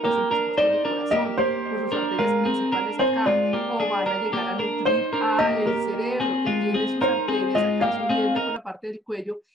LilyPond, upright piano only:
\new Staff \with { instrumentName = "Upright piano" } { \time 4/4 \key ees \major \tempo 4 = 112 bes'4 d''4 ees''8 c''4. | bes'4. c''8 d''4. r8 | r4 c''4 ees''8 bes'4 r8 | r4 c''4 ees''8 f''4 r8 | }